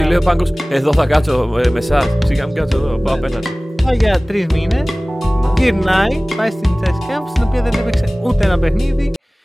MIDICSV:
0, 0, Header, 1, 5, 480
1, 0, Start_track
1, 0, Tempo, 714286
1, 1825, Time_signature, 4, 2, 24, 8
1, 6156, End_track
2, 0, Start_track
2, 0, Title_t, "Tine electric piano"
2, 0, Program_c, 0, 4
2, 0, Note_on_c, 0, 52, 70
2, 0, Note_on_c, 0, 64, 64
2, 0, Note_on_c, 0, 66, 62
2, 0, Note_on_c, 0, 67, 61
2, 0, Note_on_c, 0, 69, 61
2, 0, Note_on_c, 0, 74, 71
2, 27, Control_c, 0, 64, 127
2, 771, Note_off_c, 0, 52, 0
2, 772, Note_off_c, 0, 64, 0
2, 774, Note_off_c, 0, 66, 0
2, 775, Note_off_c, 0, 67, 0
2, 776, Note_off_c, 0, 69, 0
2, 800, Note_off_c, 0, 74, 0
2, 1105, Note_on_c, 0, 52, 70
2, 1109, Note_on_c, 0, 64, 60
2, 1112, Note_on_c, 0, 66, 61
2, 1113, Note_on_c, 0, 67, 66
2, 1116, Note_on_c, 0, 69, 64
2, 1118, Note_on_c, 0, 71, 80
2, 1345, Note_off_c, 0, 52, 0
2, 1345, Note_on_c, 0, 46, 72
2, 1347, Note_off_c, 0, 64, 0
2, 1348, Note_off_c, 0, 66, 0
2, 1349, Note_off_c, 0, 67, 0
2, 1350, Note_off_c, 0, 69, 0
2, 1350, Note_on_c, 0, 53, 66
2, 1352, Note_off_c, 0, 71, 0
2, 1353, Control_c, 0, 64, 0
2, 1353, Note_on_c, 0, 68, 63
2, 1355, Note_on_c, 0, 72, 68
2, 1359, Note_on_c, 0, 74, 78
2, 1474, Control_c, 0, 64, 127
2, 1777, Note_off_c, 0, 46, 0
2, 1780, Note_off_c, 0, 53, 0
2, 1781, Note_off_c, 0, 68, 0
2, 1782, Note_off_c, 0, 72, 0
2, 1784, Note_off_c, 0, 74, 0
2, 1826, Note_on_c, 0, 52, 68
2, 1829, Note_on_c, 0, 64, 66
2, 1831, Note_on_c, 0, 66, 58
2, 1832, Control_c, 0, 64, 0
2, 1835, Note_on_c, 0, 67, 63
2, 1836, Note_on_c, 0, 71, 65
2, 1839, Note_on_c, 0, 73, 75
2, 1946, Control_c, 0, 64, 127
2, 2690, Note_off_c, 0, 52, 0
2, 2692, Note_off_c, 0, 64, 0
2, 2693, Note_off_c, 0, 66, 0
2, 2695, Note_off_c, 0, 67, 0
2, 2696, Note_off_c, 0, 71, 0
2, 2697, Note_off_c, 0, 73, 0
2, 3025, Note_on_c, 0, 52, 68
2, 3028, Note_on_c, 0, 64, 65
2, 3031, Note_on_c, 0, 66, 65
2, 3034, Note_on_c, 0, 67, 70
2, 3036, Note_on_c, 0, 71, 63
2, 3041, Note_on_c, 0, 76, 79
2, 3416, Note_on_c, 0, 81, 63
2, 3420, Note_on_c, 0, 78, 52
2, 3503, Note_off_c, 0, 81, 0
2, 3506, Note_off_c, 0, 78, 0
2, 3509, Note_on_c, 0, 85, 63
2, 3512, Note_on_c, 0, 81, 53
2, 3644, Note_off_c, 0, 85, 0
2, 3646, Note_off_c, 0, 81, 0
2, 3656, Note_on_c, 0, 83, 58
2, 3659, Note_on_c, 0, 79, 49
2, 3674, Note_off_c, 0, 52, 0
2, 3675, Note_off_c, 0, 64, 0
2, 3677, Note_off_c, 0, 66, 0
2, 3678, Note_off_c, 0, 67, 0
2, 3679, Note_off_c, 0, 71, 0
2, 3681, Note_off_c, 0, 76, 0
2, 3740, Note_on_c, 0, 52, 68
2, 3744, Note_on_c, 0, 64, 61
2, 3745, Note_on_c, 0, 66, 64
2, 3749, Note_on_c, 0, 67, 60
2, 3751, Note_on_c, 0, 69, 64
2, 3753, Control_c, 0, 64, 0
2, 3755, Note_on_c, 0, 74, 75
2, 3866, Control_c, 0, 64, 127
2, 3881, Note_off_c, 0, 83, 0
2, 3883, Note_off_c, 0, 79, 0
2, 4468, Note_on_c, 0, 85, 55
2, 4470, Note_off_c, 0, 74, 0
2, 4472, Note_on_c, 0, 81, 46
2, 4604, Note_off_c, 0, 85, 0
2, 4606, Note_off_c, 0, 81, 0
2, 4607, Note_off_c, 0, 52, 0
2, 4610, Note_off_c, 0, 64, 0
2, 4610, Note_off_c, 0, 66, 0
2, 4612, Note_off_c, 0, 67, 0
2, 4613, Note_off_c, 0, 69, 0
2, 4616, Note_on_c, 0, 83, 60
2, 4620, Note_on_c, 0, 79, 50
2, 4703, Note_off_c, 0, 83, 0
2, 4706, Note_off_c, 0, 79, 0
2, 4713, Note_on_c, 0, 81, 61
2, 4718, Note_on_c, 0, 78, 50
2, 4937, Note_off_c, 0, 81, 0
2, 4940, Note_off_c, 0, 78, 0
2, 4955, Note_on_c, 0, 79, 55
2, 4960, Note_on_c, 0, 76, 51
2, 5088, Note_off_c, 0, 79, 0
2, 5090, Note_off_c, 0, 76, 0
2, 5100, Note_on_c, 0, 76, 52
2, 5104, Note_on_c, 0, 73, 45
2, 5185, Note_on_c, 0, 46, 71
2, 5189, Note_on_c, 0, 53, 68
2, 5191, Note_on_c, 0, 68, 67
2, 5194, Note_on_c, 0, 72, 67
2, 5195, Control_c, 0, 64, 0
2, 5198, Note_on_c, 0, 74, 85
2, 5323, Note_off_c, 0, 76, 0
2, 5324, Control_c, 0, 64, 127
2, 5325, Note_off_c, 0, 73, 0
2, 5618, Note_off_c, 0, 46, 0
2, 5619, Note_off_c, 0, 53, 0
2, 5621, Note_off_c, 0, 68, 0
2, 5622, Note_off_c, 0, 72, 0
2, 5624, Note_off_c, 0, 74, 0
2, 5661, Note_on_c, 0, 52, 71
2, 5665, Note_on_c, 0, 64, 69
2, 5667, Note_on_c, 0, 66, 64
2, 5669, Note_on_c, 0, 67, 64
2, 5672, Note_on_c, 0, 71, 62
2, 5674, Control_c, 0, 64, 0
2, 5675, Note_on_c, 0, 72, 62
2, 5719, Note_on_c, 0, 73, 83
2, 5723, Note_off_c, 0, 72, 0
2, 5769, Control_c, 0, 64, 127
2, 6156, Note_off_c, 0, 52, 0
2, 6156, Note_off_c, 0, 64, 0
2, 6156, Note_off_c, 0, 66, 0
2, 6156, Note_off_c, 0, 67, 0
2, 6156, Note_off_c, 0, 71, 0
2, 6156, Note_off_c, 0, 73, 0
2, 6156, End_track
3, 0, Start_track
3, 0, Title_t, "Upright bass"
3, 0, Program_c, 1, 32
3, 0, Note_on_c, 1, 28, 83
3, 323, Note_off_c, 1, 28, 0
3, 635, Note_on_c, 1, 33, 78
3, 1044, Note_off_c, 1, 33, 0
3, 1268, Note_on_c, 1, 30, 65
3, 1342, Note_off_c, 1, 30, 0
3, 1363, Note_on_c, 1, 34, 82
3, 1501, Note_off_c, 1, 34, 0
3, 1501, Note_on_c, 1, 32, 72
3, 1578, Note_off_c, 1, 32, 0
3, 1747, Note_on_c, 1, 29, 78
3, 1833, Note_off_c, 1, 29, 0
3, 1833, Note_on_c, 1, 28, 91
3, 2242, Note_off_c, 1, 28, 0
3, 2557, Note_on_c, 1, 31, 73
3, 2758, Note_off_c, 1, 31, 0
3, 3035, Note_on_c, 1, 31, 78
3, 3237, Note_off_c, 1, 31, 0
3, 3521, Note_on_c, 1, 30, 78
3, 3720, Note_off_c, 1, 30, 0
3, 3752, Note_on_c, 1, 28, 96
3, 4162, Note_off_c, 1, 28, 0
3, 4474, Note_on_c, 1, 33, 72
3, 4676, Note_off_c, 1, 33, 0
3, 4955, Note_on_c, 1, 30, 77
3, 5157, Note_off_c, 1, 30, 0
3, 5201, Note_on_c, 1, 34, 71
3, 5318, Note_off_c, 1, 34, 0
3, 5341, Note_on_c, 1, 32, 68
3, 5418, Note_off_c, 1, 32, 0
3, 5586, Note_on_c, 1, 29, 71
3, 5661, Note_off_c, 1, 29, 0
3, 5673, Note_on_c, 1, 28, 88
3, 6082, Note_off_c, 1, 28, 0
3, 6156, End_track
4, 0, Start_track
4, 0, Title_t, "Muted upright bass strokes"
4, 1113, Note_on_c, 9, 29, 40
4, 1180, Note_off_c, 9, 29, 0
4, 6156, End_track
5, 0, Start_track
5, 0, Title_t, "Drums"
5, 147, Note_on_c, 9, 42, 56
5, 214, Note_off_c, 9, 42, 0
5, 382, Note_on_c, 9, 42, 67
5, 402, Note_on_c, 9, 37, 87
5, 449, Note_off_c, 9, 42, 0
5, 469, Note_off_c, 9, 37, 0
5, 626, Note_on_c, 9, 36, 83
5, 627, Note_on_c, 9, 42, 72
5, 693, Note_off_c, 9, 36, 0
5, 694, Note_off_c, 9, 42, 0
5, 770, Note_on_c, 9, 36, 77
5, 772, Note_on_c, 9, 42, 31
5, 837, Note_off_c, 9, 36, 0
5, 839, Note_off_c, 9, 42, 0
5, 867, Note_on_c, 9, 42, 61
5, 934, Note_off_c, 9, 42, 0
5, 1104, Note_on_c, 9, 42, 53
5, 1106, Note_on_c, 9, 36, 75
5, 1171, Note_off_c, 9, 42, 0
5, 1173, Note_off_c, 9, 36, 0
5, 1349, Note_on_c, 9, 42, 74
5, 1364, Note_on_c, 9, 37, 94
5, 1417, Note_off_c, 9, 42, 0
5, 1431, Note_off_c, 9, 37, 0
5, 1493, Note_on_c, 9, 36, 88
5, 1560, Note_off_c, 9, 36, 0
5, 1580, Note_on_c, 9, 42, 55
5, 1647, Note_off_c, 9, 42, 0
5, 1825, Note_on_c, 9, 36, 91
5, 1826, Note_on_c, 9, 42, 74
5, 1892, Note_off_c, 9, 36, 0
5, 1893, Note_off_c, 9, 42, 0
5, 2067, Note_on_c, 9, 42, 58
5, 2134, Note_off_c, 9, 42, 0
5, 2206, Note_on_c, 9, 42, 30
5, 2229, Note_on_c, 9, 37, 30
5, 2274, Note_off_c, 9, 42, 0
5, 2296, Note_off_c, 9, 37, 0
5, 2304, Note_on_c, 9, 42, 71
5, 2323, Note_on_c, 9, 37, 89
5, 2371, Note_off_c, 9, 42, 0
5, 2391, Note_off_c, 9, 37, 0
5, 2547, Note_on_c, 9, 36, 79
5, 2550, Note_on_c, 9, 42, 71
5, 2614, Note_off_c, 9, 36, 0
5, 2617, Note_off_c, 9, 42, 0
5, 2690, Note_on_c, 9, 36, 82
5, 2695, Note_on_c, 9, 42, 31
5, 2708, Note_on_c, 9, 37, 27
5, 2757, Note_off_c, 9, 36, 0
5, 2762, Note_off_c, 9, 42, 0
5, 2775, Note_off_c, 9, 37, 0
5, 2785, Note_on_c, 9, 36, 82
5, 2788, Note_on_c, 9, 42, 64
5, 2852, Note_off_c, 9, 36, 0
5, 2855, Note_off_c, 9, 42, 0
5, 3024, Note_on_c, 9, 42, 56
5, 3026, Note_on_c, 9, 36, 71
5, 3091, Note_off_c, 9, 42, 0
5, 3093, Note_off_c, 9, 36, 0
5, 3166, Note_on_c, 9, 36, 79
5, 3233, Note_off_c, 9, 36, 0
5, 3271, Note_on_c, 9, 42, 75
5, 3285, Note_on_c, 9, 37, 92
5, 3338, Note_off_c, 9, 42, 0
5, 3352, Note_off_c, 9, 37, 0
5, 3501, Note_on_c, 9, 42, 51
5, 3569, Note_off_c, 9, 42, 0
5, 3649, Note_on_c, 9, 42, 31
5, 3716, Note_off_c, 9, 42, 0
5, 3745, Note_on_c, 9, 36, 95
5, 3747, Note_on_c, 9, 42, 79
5, 3812, Note_off_c, 9, 36, 0
5, 3814, Note_off_c, 9, 42, 0
5, 3907, Note_on_c, 9, 37, 26
5, 3974, Note_off_c, 9, 37, 0
5, 3986, Note_on_c, 9, 42, 59
5, 4053, Note_off_c, 9, 42, 0
5, 4127, Note_on_c, 9, 42, 31
5, 4194, Note_off_c, 9, 42, 0
5, 4224, Note_on_c, 9, 42, 71
5, 4243, Note_on_c, 9, 37, 93
5, 4291, Note_off_c, 9, 42, 0
5, 4310, Note_off_c, 9, 37, 0
5, 4466, Note_on_c, 9, 36, 85
5, 4469, Note_on_c, 9, 42, 72
5, 4533, Note_off_c, 9, 36, 0
5, 4536, Note_off_c, 9, 42, 0
5, 4610, Note_on_c, 9, 36, 81
5, 4677, Note_off_c, 9, 36, 0
5, 4712, Note_on_c, 9, 42, 62
5, 4779, Note_off_c, 9, 42, 0
5, 4946, Note_on_c, 9, 36, 70
5, 4946, Note_on_c, 9, 42, 55
5, 5013, Note_off_c, 9, 36, 0
5, 5014, Note_off_c, 9, 42, 0
5, 5189, Note_on_c, 9, 42, 72
5, 5204, Note_on_c, 9, 37, 98
5, 5257, Note_off_c, 9, 42, 0
5, 5271, Note_off_c, 9, 37, 0
5, 5333, Note_on_c, 9, 36, 98
5, 5400, Note_off_c, 9, 36, 0
5, 5423, Note_on_c, 9, 42, 56
5, 5491, Note_off_c, 9, 42, 0
5, 5573, Note_on_c, 9, 42, 28
5, 5640, Note_off_c, 9, 42, 0
5, 5665, Note_on_c, 9, 36, 92
5, 5667, Note_on_c, 9, 42, 78
5, 5732, Note_off_c, 9, 36, 0
5, 5734, Note_off_c, 9, 42, 0
5, 5909, Note_on_c, 9, 42, 62
5, 5976, Note_off_c, 9, 42, 0
5, 6156, End_track
0, 0, End_of_file